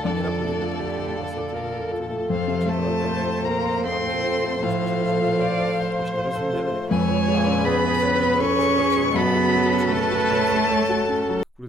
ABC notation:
X:1
M:3/4
L:1/16
Q:1/4=79
K:F
V:1 name="Violin"
d8- d2 z2 | f2 a4 b2 c'4 | f8- f2 z2 | [K:F#m] g4 b4 c'4 |
b4 a8 |]
V:2 name="Violin"
A12 | c12- | c12 | [K:F#m] B12 |
A12 |]
V:3 name="Viola"
A4 G2 A2 B2 A2- | A4 c2 B2 A4- | A4 d2 c6 | [K:F#m] c4 G2 B2 A2 G2 |
F4 B4 A4 |]
V:4 name="Grand piano"
F,, F, A, F d A f d' f A F A, | F,, C, A, F c A f c' f A F A, | A,, F, A, F c A f c' f A F A, | [K:F#m] ^E,, ^E, G, C B G c b c G C G, |
F,, C, F, C A F c a c F C F, |]
V:5 name="Cello"
D,8- D,2 z2 | F,2 A,4 B,2 C4 | F,8- F,2 z2 | [K:F#m] G,4 B,4 C4 |
B,4 A,8 |]